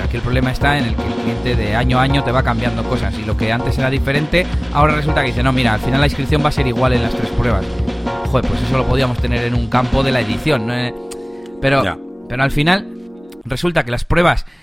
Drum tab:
HH |o-o-o-o-o-ooooo-|o-o-o-oxo-o-o-o-|o-o-o-o-o-oxo-o-|o-o-o-oxo-o-o-o-|
SD |-o--o---o-oooo-o|-o--o------ooo-o|-o--o---o---o--o|-o--o------ooo-o|
BD |o--o--o--o------|o--o--o--o------|o--o---o--o-----|o--o--o--o------|

HH |o-o-o-o-o-ooooo-|o-o-o-o-oxoooo-o|o-o-o-o-ooooooo-|----------------|
SD |-o--o---o-oooo-o|-o--o-o---oooo--|o---o---oooooooo|----------------|
BD |o--o--o--o------|o--o----o------o|--oo--o---------|----------------|

HH |----------------|
SD |----------------|
BD |----------------|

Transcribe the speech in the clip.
aquí el problema está en el que el cliente de año a año te va cambiando cosas y lo que antes era diferente, ahora resulta que dice, no, mira, al final la inscripción va a ser igual en las tres pruebas. Joder, pues eso lo podíamos tener en un campo de la edición, ¿no? Pero, pero al final resulta que las pruebas